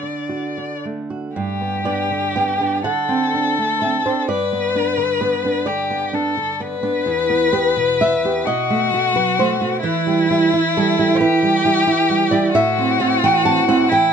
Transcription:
Already playing: D3 D5
0.03 D4
0.29 F#4
0.58 D4
0.85 A3
1.10 F#4
1.36 G2 G4
1.61 B3
1.85 B3 D4 D5
2.11 D3
2.36 B3 G5
2.61 B3 D4
2.84 D3 A4 F#5
3.09 C4
3.34 C4 D4
3.58 A3
3.82 C4 E5
4.06 C4 D4 C5
4.28 G2 B4 D5
4.53 B3
4.75 B3 D4
4.97 D3
5.21 B3 B4
5.45 B3 D4
5.66 D3 G4 D5
5.90 B3
6.13 B3 D4 A4
6.37 D3
6.60 B3 B4
6.83 B3 D4
7.06 E2
7.29 B3
7.52 B3 G4 B4
7.77 B2
8.00 B3 E5
8.24 B3 G4
8.46 B2 F#4 D#5
8.70 A3
8.94 A3 F#4
9.16 F#3 B4
9.39 A3 C5
9.60 A3 F#4
9.81 E3 E4 B4
10.07 G3
10.30 G3 E4
10.53 E4
10.77 G3 A4
10.99 G3 E4
11.15 G4 C5
11.21 E4 B4
11.43 G3
11.65 G3 E4
11.87 E4
12.10 G3
12.31 G3 E4 D5
12.52 A2 F#4 E5
12.78 C4
13.00 C4 E4 F#5
13.24 E3 G5
13.45 C4 A5
13.68 C4 E4 F#5
13.89 E3 E4 G5

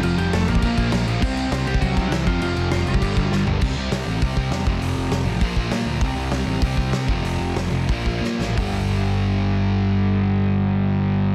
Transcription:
Already playing: F2 C3 F3
0.03 F1 F3 F4, crash
0.18 F1 G3 G4, crash
0.32 F1 F2 C3 F3 A3 A4, snare, crash
0.48 A1 A#3 A#4, crash
0.55 kick
0.62 A#1 A#2 F3, kick, crash
0.66 A#3
0.78 A#1, kick, crash
0.92 A#1, snare, crash
1.07 A#1 A#2 F3 A#3, crash
1.22 C2 C3 G3 C4 C5, kick, crash
1.37 crash
1.51 C2 C4 C5, snare, crash
1.66 C2 C3 G3 C4 G4, crash
1.74 kick
1.81 C2 F#3 F#4, kick, crash
1.97 C2 C3 G3 C4, kick, crash
2.08 C2 C3 D4
2.12 E3 G3 C4 E4, snare, crash
2.25 F1 F2 C3 F3 F4, kick, crash
2.30 F3
2.41 F1 F3 F4, crash
2.56 F1, crash
2.71 F1 F2 C3 F3 F4, snare, crash
2.87 F1 G3 G4, crash
2.94 kick
3.00 G1 G2 D3 G3, kick, crash
3.17 G1, kick, crash
3.31 G1 F4, snare
3.46 G1 G2 D3 G3, floor tom
3.61 C2 C3 G3 C4, kick, crash
3.77 C2
3.91 C2, snare, open hi-hat
4.06 A1
4.21 C2 C3 G3 C4, kick, open hi-hat
4.37 C2, kick
4.51 E2, snare, open hi-hat
4.65 F1 F2 C3 F3, kick
4.81 F1, open hi-hat
4.97 F1
5.11 F1, snare, open hi-hat
5.25 A1 F2 C3 F3
5.40 A#1 A#2 F3 A#3, kick, open hi-hat
5.56 A#1, kick
5.70 A#2, snare, open hi-hat
5.85 D2
6.00 C2 C3 G3, kick, open hi-hat
6.04 C4
6.16 C2
6.31 C2, snare, open hi-hat
6.46 A1
6.60 C2 C3 G3 C4, kick, open hi-hat
6.77 C2, kick
6.92 C3, snare, open hi-hat
7.08 F1 F2 C3 F3, kick
7.23 F1, open hi-hat
7.39 F1
7.55 F1, snare, open hi-hat
7.71 F1 F2 C3 F3
7.88 A#1 A#2 F3 A#3, kick, open hi-hat
8.05 A#1, kick
8.21 A#2, snare
8.39 A1, snare
8.56 G1 G2 D3 G3, kick, floor tom, open hi-hat

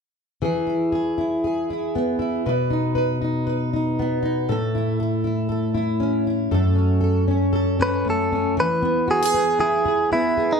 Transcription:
0.42 E3 G#4
0.67 E4
0.92 G#4
1.18 E4
1.44 G#4
1.70 E4
1.95 B3
2.19 E4
2.46 B2 B4
2.70 D#4
2.95 B4
3.22 D#4
3.47 B4
3.73 D#4
3.99 B3
4.23 D#4
4.49 A2 A4
4.75 E4
5.00 A4
5.24 E4
5.49 A4
5.74 E4
6.00 C#4
6.27 E4
6.51 F#2 A4
6.75 C#4
7.01 A4
7.28 C#4
7.53 A4
7.79 C#4 B4
8.05 A3
8.10 A4
8.32 C#4
8.57 E3 B4
8.82 B3
9.08 F#4 G#4
9.22 G#4
9.34 B3
9.59 E4 G#4
9.85 G#4
10.12 B3 E4
10.37 G#4
10.52 D#4

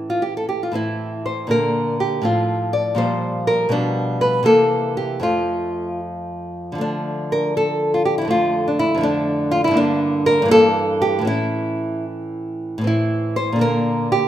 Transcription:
Already playing: A2 E3 C#4
0.10 F4
0.22 G4
0.37 A4
0.49 G4
0.63 F4
0.72 A2 E3 C4 E4
1.26 C5
1.47 A#2 D3 A#3 A#4
2.00 G4
2.22 A2 F3 C4 F4
2.73 D5
2.95 A#2 F3 G3 C5
3.47 A#4
3.69 B2 F3 G3 D4
4.21 B4
4.43 C3 E3 A#3 A4
4.97 G4
5.20 F2 F3 A3 F4
6.72 D3 F3
6.78 A3 D4
7.32 A#4
7.57 A4
7.94 F4
8.05 G4
8.18 F2 E4
8.25 D3 A3
8.30 F4
8.68 D4
8.79 E4
8.95 F2 D3
9.01 A3 D4
9.51 F4
9.64 G2 E4
9.71 D3 A#3
9.77 D4
10.26 A#4
10.42 G2 E3
10.48 A#3 A4
11.02 G4
11.19 A2 E3
11.25 C#4 E4
12.78 A2 E3
12.84 C4 E4
13.36 C5
13.53 A#2 D3
13.59 A#3 A#4
14.12 G4

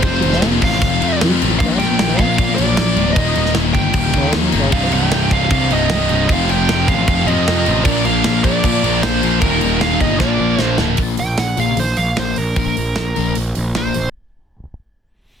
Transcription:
0.02 F1 F2 C3 F3 A3 C4 F4 C5, kick, crash
0.22 F1, crash
0.33 snare
0.42 F1, snare, crash
0.62 A1 F5, kick, crash
0.82 F1, kick, crash
1.01 F2 C3 F3, crash
1.21 F2 C3 F3, snare, crash
1.42 A1 F2 C3 F3 A3 C4 F4, crash
1.59 A#1 A#2 F3 A#3 D4 F4 A#4 F5, kick, crash
1.79 A#1 G5, crash
1.99 A#1, snare, crash
2.17 A#1 F5, kick, crash
2.37 A#2 F5, kick, crash
2.55 A#1 A#2 F3 A#3 D5, crash
2.76 A#1 A#2 F3 A#3, snare, crash
2.96 D1 A#2 F3 A#3 D4 F4 A#4, crash
3.12 D#2 A#2 D#5, kick, crash
3.17 D#1 A#2 D#3 G3 A#3 D#4
3.35 D#1, crash
3.46 snare
3.54 D#1, snare, crash
3.74 G1 G5, kick, crash
3.93 D#1, kick, crash
4.14 D#2 A#2 D#3, kick, crash
4.33 D#2 A#2, snare, crash
4.37 D#3
4.52 G1 D#2 A#2 D#3 G3 A#3 D#4, crash
4.71 C1 C2 G2 C3 G3 D#4 F5, kick, crash
4.92 C1 G5, crash
5.11 C1, snare, crash
5.31 C1 F5, kick, crash
5.50 C2 F5, kick, crash
5.71 C1 C2 G2 C3 D#5, crash
5.89 C1 C2 G2 C3, snare, crash
6.09 C1 C2 G2 C3 G3 D#4, crash
6.28 F1 F2 C3 F3 A3 C4 F4, kick, crash
6.32 F3 F5
6.49 F1 G5, crash
6.69 F1, snare, crash
6.88 A1 F5, kick, crash
7.08 F1 F5, kick, crash
7.26 F2 C3 F3 D#5, crash
7.47 F2 C3 F3, snare, crash
7.66 A1 F2 C3 F3 A3 C4 F4, crash
7.84 A#1 A#2 F3 A#3 D4 F4 D5, kick, crash
7.88 A#4
8.05 A#1 F5, crash
8.24 A#1, snare, crash
8.44 A#1 D5, kick, crash
8.64 A#2, kick, crash
8.83 A#1 A#2 F3 A#3, crash
9.02 A#1 A#2 F3 A#3 C5, snare, crash
9.23 A#1 A#2 F3 A#3 D4 F4 A#4, crash
9.41 D#1 D#2 A#2 D#3 G3 A#3 D#4 A#4, kick, crash
9.61 D#1, crash
9.81 D#1 F5, snare, crash
10.01 G1 D#5, kick, crash
10.20 A#1 A#2 F3 A#3 D4 F4 A#4 D5, kick, snare
10.40 A#1
10.59 A#1, snare
10.63 C5
10.78 D1, snare
10.97 A#1 A#2 F3 A#3, kick, open hi-hat
11.17 A#1 G5, open hi-hat
11.37 A#1 F#5, snare, open hi-hat
11.57 A#1 A#2 F3 A#3 F5, open hi-hat
11.77 A#1 C5, open hi-hat
11.97 A#1 F5, open hi-hat
12.16 A#1 A#2 F3 A#3 C5, snare, open hi-hat
12.36 A#1 A#4, open hi-hat
12.56 A#1 A#2 F3 A#3 A#4, kick, open hi-hat
12.77 A#1, open hi-hat
12.96 A#1, snare, open hi-hat
13.16 A#1 A#2 F3 A#3, open hi-hat
13.35 A#1, open hi-hat
13.55 A#1, open hi-hat
13.75 A#1 A#2 F3 A#3 C5, snare, open hi-hat
13.94 A#1, open hi-hat

